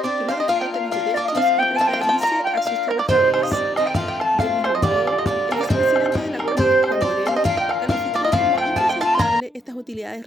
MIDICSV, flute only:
0, 0, Header, 1, 2, 480
1, 0, Start_track
1, 0, Tempo, 436047
1, 523, Time_signature, 2, 2, 24, 8
1, 10351, End_track
2, 0, Start_track
2, 0, Title_t, "Flute"
2, 0, Program_c, 0, 73
2, 35, Note_on_c, 0, 74, 82
2, 306, Note_on_c, 0, 77, 81
2, 322, Note_off_c, 0, 74, 0
2, 400, Note_off_c, 0, 77, 0
2, 406, Note_on_c, 0, 75, 61
2, 515, Note_on_c, 0, 77, 105
2, 532, Note_off_c, 0, 75, 0
2, 649, Note_off_c, 0, 77, 0
2, 655, Note_on_c, 0, 79, 68
2, 719, Note_off_c, 0, 79, 0
2, 789, Note_on_c, 0, 77, 75
2, 970, Note_off_c, 0, 77, 0
2, 977, Note_on_c, 0, 77, 95
2, 1251, Note_on_c, 0, 74, 85
2, 1267, Note_off_c, 0, 77, 0
2, 1341, Note_off_c, 0, 74, 0
2, 1360, Note_on_c, 0, 77, 63
2, 1389, Note_off_c, 0, 77, 0
2, 1460, Note_on_c, 0, 77, 120
2, 1740, Note_on_c, 0, 79, 102
2, 1757, Note_off_c, 0, 77, 0
2, 1934, Note_on_c, 0, 81, 95
2, 1950, Note_off_c, 0, 79, 0
2, 2056, Note_on_c, 0, 79, 87
2, 2073, Note_off_c, 0, 81, 0
2, 2205, Note_on_c, 0, 81, 104
2, 2222, Note_off_c, 0, 79, 0
2, 2402, Note_off_c, 0, 81, 0
2, 2408, Note_on_c, 0, 82, 124
2, 2672, Note_off_c, 0, 82, 0
2, 2678, Note_on_c, 0, 79, 80
2, 2789, Note_on_c, 0, 77, 75
2, 2806, Note_off_c, 0, 79, 0
2, 2896, Note_off_c, 0, 77, 0
2, 2903, Note_on_c, 0, 77, 89
2, 3169, Note_on_c, 0, 70, 76
2, 3185, Note_off_c, 0, 77, 0
2, 3275, Note_on_c, 0, 74, 59
2, 3291, Note_off_c, 0, 70, 0
2, 3380, Note_off_c, 0, 74, 0
2, 3387, Note_on_c, 0, 72, 110
2, 3651, Note_off_c, 0, 72, 0
2, 3660, Note_on_c, 0, 72, 81
2, 3767, Note_on_c, 0, 77, 58
2, 3780, Note_off_c, 0, 72, 0
2, 3858, Note_on_c, 0, 74, 93
2, 3875, Note_off_c, 0, 77, 0
2, 4126, Note_off_c, 0, 74, 0
2, 4132, Note_on_c, 0, 75, 84
2, 4243, Note_on_c, 0, 79, 77
2, 4260, Note_off_c, 0, 75, 0
2, 4329, Note_off_c, 0, 79, 0
2, 4334, Note_on_c, 0, 79, 65
2, 4360, Note_off_c, 0, 79, 0
2, 4497, Note_on_c, 0, 79, 71
2, 4611, Note_off_c, 0, 79, 0
2, 4617, Note_on_c, 0, 81, 86
2, 4826, Note_on_c, 0, 77, 83
2, 4843, Note_off_c, 0, 81, 0
2, 5114, Note_on_c, 0, 72, 75
2, 5131, Note_off_c, 0, 77, 0
2, 5216, Note_on_c, 0, 75, 67
2, 5233, Note_off_c, 0, 72, 0
2, 5322, Note_off_c, 0, 75, 0
2, 5333, Note_on_c, 0, 74, 113
2, 5586, Note_off_c, 0, 74, 0
2, 5618, Note_on_c, 0, 74, 81
2, 5708, Note_on_c, 0, 75, 67
2, 5725, Note_off_c, 0, 74, 0
2, 5801, Note_off_c, 0, 75, 0
2, 5807, Note_on_c, 0, 74, 78
2, 6063, Note_off_c, 0, 74, 0
2, 6088, Note_on_c, 0, 70, 80
2, 6197, Note_on_c, 0, 74, 53
2, 6214, Note_off_c, 0, 70, 0
2, 6292, Note_off_c, 0, 74, 0
2, 6297, Note_on_c, 0, 72, 87
2, 6738, Note_off_c, 0, 72, 0
2, 7077, Note_on_c, 0, 70, 77
2, 7168, Note_on_c, 0, 74, 59
2, 7184, Note_off_c, 0, 70, 0
2, 7261, Note_on_c, 0, 72, 104
2, 7277, Note_off_c, 0, 74, 0
2, 7529, Note_off_c, 0, 72, 0
2, 7548, Note_on_c, 0, 72, 76
2, 7630, Note_off_c, 0, 72, 0
2, 7635, Note_on_c, 0, 75, 67
2, 7730, Note_on_c, 0, 74, 80
2, 7746, Note_off_c, 0, 75, 0
2, 8013, Note_on_c, 0, 77, 82
2, 8029, Note_off_c, 0, 74, 0
2, 8103, Note_off_c, 0, 77, 0
2, 8109, Note_on_c, 0, 75, 71
2, 8201, Note_off_c, 0, 75, 0
2, 8211, Note_on_c, 0, 77, 108
2, 8336, Note_off_c, 0, 77, 0
2, 8353, Note_on_c, 0, 79, 88
2, 8484, Note_on_c, 0, 77, 97
2, 8501, Note_off_c, 0, 79, 0
2, 8664, Note_off_c, 0, 77, 0
2, 8671, Note_on_c, 0, 77, 86
2, 8964, Note_on_c, 0, 74, 82
2, 8980, Note_off_c, 0, 77, 0
2, 9057, Note_on_c, 0, 75, 72
2, 9073, Note_off_c, 0, 74, 0
2, 9163, Note_on_c, 0, 77, 114
2, 9179, Note_off_c, 0, 75, 0
2, 9439, Note_off_c, 0, 77, 0
2, 9453, Note_on_c, 0, 79, 95
2, 9660, Note_on_c, 0, 81, 109
2, 9676, Note_off_c, 0, 79, 0
2, 9780, Note_on_c, 0, 79, 85
2, 9796, Note_off_c, 0, 81, 0
2, 9919, Note_off_c, 0, 79, 0
2, 9928, Note_on_c, 0, 81, 106
2, 10060, Note_on_c, 0, 84, 83
2, 10076, Note_off_c, 0, 81, 0
2, 10136, Note_on_c, 0, 82, 126
2, 10153, Note_off_c, 0, 84, 0
2, 10351, Note_off_c, 0, 82, 0
2, 10351, End_track
0, 0, End_of_file